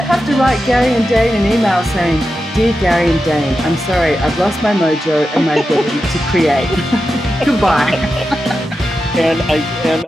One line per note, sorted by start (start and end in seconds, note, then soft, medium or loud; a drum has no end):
0.00 0.45 D3 medium
0.00 0.45 F#3 loud
0.00 0.10 A3 medium
0.00 0.46 A3 medium
0.00 0.46 D4 loud
0.11 0.25 D2 loud
0.11 0.28 D3 medium
0.11 0.28 A3 medium
0.11 snare loud
0.11 open hi-hat medium
0.30 0.43 D2 loud
0.30 0.45 D3 medium
0.30 0.45 A3 medium
0.30 0.48 D5 medium
0.30 snare medium
0.46 0.79 C2 loud
0.46 0.80 C3 medium
0.46 0.82 G3 loud
0.46 0.81 C4 loud
0.46 0.82 E4 loud
0.46 0.53 C5 medium
0.46 kick loud
0.46 crash loud
0.64 1.17 E5 medium
0.73 kick medium
0.81 0.98 C2 medium
0.81 0.97 C3 medium
0.81 0.98 G3 medium
0.81 0.99 C4 medium
0.81 0.99 E4 loud
0.81 snare loud
0.81 open hi-hat medium
0.98 1.15 G2 loud
0.98 1.14 C3 loud
0.98 1.14 G3 medium
0.98 1.15 C4 loud
0.98 1.16 E4 loud
1.15 1.33 C2 loud
1.15 1.49 C3 loud
1.15 1.49 G3 medium
1.15 1.50 C4 loud
1.15 1.50 E4 loud
1.15 1.33 E5 loud
1.15 kick loud
1.15 open hi-hat medium
1.34 1.50 E2 medium
1.34 1.70 E5 loud
1.42 kick medium
1.50 1.68 A#2 loud
1.50 1.67 C3 medium
1.50 1.67 G3 medium
1.50 1.68 C4 medium
1.50 1.68 E4 medium
1.50 snare loud
1.50 open hi-hat medium
1.68 1.85 A#2 loud
1.68 1.84 C3 medium
1.68 1.85 G3 loud
1.68 1.85 C4 loud
1.68 1.85 E4 loud
1.68 2.70 G5 loud
1.85 2.02 D#2 medium
1.85 2.19 D#3 medium
1.85 2.19 G3 loud
1.85 2.19 A#3 loud
1.85 2.20 D#4 loud
1.85 kick medium
1.85 open hi-hat medium
2.03 2.20 D#2 medium
2.12 kick medium
2.20 2.36 D#3 medium
2.20 2.37 D#3 medium
2.20 2.37 G3 loud
2.20 2.37 A#3 medium
2.20 2.38 D#4 loud
2.20 snare loud
2.20 open hi-hat medium
2.37 2.54 G2 medium
2.37 2.54 D#3 loud
2.37 2.54 G3 medium
2.37 2.54 A#3 loud
2.37 2.54 D#4 medium
2.55 2.71 D#2 loud
2.55 2.89 D#3 loud
2.55 2.90 G3 medium
2.55 2.90 A#3 loud
2.55 2.90 D#4 loud
2.55 kick loud
2.55 open hi-hat medium
2.72 2.89 D#2 medium
2.81 kick loud
2.90 3.07 D#2 loud
2.90 3.06 D#3 medium
2.90 3.07 G3 medium
2.90 3.07 A#3 medium
2.90 3.07 D#4 medium
2.90 snare loud
2.90 open hi-hat medium
3.06 3.23 F1 loud
3.06 3.23 F2 medium
3.06 3.24 C3 loud
3.06 3.24 F3 loud
3.06 3.25 A3 loud
3.06 3.24 C4 loud
3.06 3.24 F4 loud
3.06 3.24 D5 medium
3.06 kick loud
3.24 3.57 F1 loud
3.24 3.57 F2 medium
3.24 3.57 C3 loud
3.24 3.58 F3 loud
3.24 3.59 A3 loud
3.24 3.58 C4 loud
3.24 3.59 F4 loud
3.24 3.40 C5 medium
3.24 open hi-hat medium
3.41 3.59 D#5 medium
3.50 kick medium
3.58 3.75 F1 medium
3.58 3.74 F2 loud
3.58 3.76 C3 medium
3.58 3.76 F3 loud
3.58 3.76 A3 loud
3.58 3.77 C4 loud
3.58 3.76 F4 loud
3.58 3.73 F5 medium
3.58 snare loud
3.58 open hi-hat medium
3.75 3.93 C2 medium
3.75 3.92 F2 medium
3.75 3.92 C3 loud
3.75 3.92 F3 medium
3.75 3.94 A3 loud
3.75 3.94 C4 medium
3.75 3.94 F4 loud
3.75 3.89 F5 loud
3.89 4.26 F2 medium
3.89 4.07 G5 loud
3.89 open hi-hat medium
3.94 4.10 F1 loud
3.94 4.27 C3 medium
3.94 4.26 F3 loud
3.94 4.28 A3 loud
3.94 4.28 C4 loud
3.94 4.27 F4 loud
3.94 kick loud
4.07 4.26 F5 medium
4.12 4.28 A1 medium
4.20 kick medium
4.26 4.45 D#2 loud
4.26 4.43 F2 loud
4.26 4.44 C3 loud
4.26 4.44 F3 medium
4.26 4.45 A3 medium
4.26 4.45 C4 loud
4.26 4.45 F4 medium
4.26 4.41 G5 medium
4.26 snare loud
4.26 open hi-hat medium
4.42 4.62 F2 medium
4.42 4.62 C3 medium
4.42 4.62 F3 loud
4.42 4.62 A3 loud
4.42 4.62 C4 loud
4.42 4.59 G5 loud
4.46 4.63 D#2 loud
4.46 4.63 F4 loud
4.60 4.96 D3 medium
4.60 4.96 A3 medium
4.60 4.97 D4 loud
4.60 4.80 F#5 loud
4.64 4.97 F#4 loud
4.77 4.97 A5 medium
4.96 5.13 D3 medium
4.96 5.14 A3 medium
4.96 5.14 D4 medium
4.96 5.14 F#4 loud
4.96 5.01 G5 medium
5.15 5.31 D3 medium
5.15 5.32 A3 medium
5.15 5.32 D4 loud
5.15 5.32 F#4 loud
5.15 5.64 F#5 loud
5.33 5.66 D3 medium
5.33 5.67 A3 loud
5.33 5.67 D4 loud
5.33 5.67 F#4 loud
5.67 5.84 D3 medium
5.67 5.85 A3 medium
5.67 5.85 D4 medium
5.67 5.85 F#4 loud
5.67 snare medium
5.86 6.02 D3 loud
5.86 6.02 A3 medium
5.86 6.02 D4 medium
5.86 6.02 F#4 loud
5.86 snare loud
6.01 6.16 F1 medium
6.01 6.70 F2 loud
6.01 6.70 C3 loud
6.01 6.70 F3 loud
6.01 6.71 A3 loud
6.01 6.72 C4 loud
6.01 6.22 F5 loud
6.01 kick loud
6.01 crash loud
6.20 6.33 F1 medium
6.20 6.39 A5 loud
6.20 kick medium
6.30 kick medium
6.37 6.50 F1 loud
6.37 6.56 G5 medium
6.37 snare loud
6.37 open hi-hat medium
6.54 6.67 F1 loud
6.54 6.74 F5 loud
6.64 kick medium
6.71 6.86 F1 loud
6.71 7.22 F2 medium
6.71 7.23 C3 medium
6.71 7.23 F3 medium
6.71 7.23 A3 medium
6.71 7.23 C4 medium
6.71 kick loud
6.71 open hi-hat medium
6.75 7.39 F5 loud
6.89 7.02 F1 medium
6.89 7.04 F2 medium
6.89 7.06 C3 medium
6.89 7.06 F3 loud
7.05 7.19 F1 loud
7.05 7.22 F2 medium
7.05 7.22 C3 medium
7.05 7.24 F3 loud
7.05 snare loud
7.05 open hi-hat medium
7.24 7.38 C2 loud
7.24 7.92 C3 loud
7.24 7.93 G3 medium
7.24 7.93 C4 loud
7.24 7.92 D#4 loud
7.24 kick loud
7.42 7.54 C2 medium
7.42 8.60 D#5 loud
7.42 open hi-hat medium
7.59 7.72 C2 loud
7.59 kick medium
7.68 kick medium
7.76 7.89 C2 loud
7.76 snare loud
7.76 open hi-hat medium
7.93 8.06 C2 loud
7.93 8.63 C3 medium
7.93 8.62 G3 medium
7.93 8.62 C4 medium
7.93 8.62 D#4 medium
8.02 kick medium
8.10 8.24 C2 loud
8.10 8.27 C3 medium
8.10 8.27 G3 medium
8.10 8.26 C4 medium
8.10 kick medium
8.10 open hi-hat medium
8.27 8.41 C2 loud
8.27 8.63 C3 medium
8.27 8.62 G3 medium
8.27 8.61 C4 loud
8.45 8.59 C2 loud
8.45 snare loud
8.45 open hi-hat medium
8.63 8.76 A1 loud
8.80 8.93 A#1 loud
8.80 9.47 A#2 loud
8.80 9.48 D3 medium
8.80 9.48 F3 loud
8.80 9.49 A#3 medium
8.80 9.50 D4 loud
8.80 8.99 F5 loud
8.80 kick loud
8.80 open hi-hat medium
8.97 9.10 A#1 medium
8.97 9.17 A5 loud
8.97 kick medium
9.06 kick medium
9.14 9.28 A#1 loud
9.14 9.33 G5 medium
9.14 snare loud
9.14 open hi-hat medium
9.33 9.45 A#1 medium
9.33 9.51 F5 medium
9.40 kick medium
9.48 9.62 A#1 loud
9.48 10.03 A#2 medium
9.48 10.03 D3 medium
9.48 10.03 F3 medium
9.48 10.03 A#3 loud
9.48 10.03 D4 medium
9.48 kick medium
9.48 open hi-hat medium
9.53 10.03 F5 loud
9.64 9.80 A#1 medium
9.64 9.80 A#2 medium
9.64 9.82 F3 medium
9.64 9.82 A#3 medium
9.82 9.97 A#1 loud
9.82 10.03 A#2 medium
9.82 10.03 F3 medium
9.82 10.03 A#3 loud
9.82 snare loud
9.82 open hi-hat medium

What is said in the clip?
to have to write Gary and Dain an email saying, Dear Gary and Dain, I'm sorry, I've lost my mojo and my ability to create. Goodbye. and I and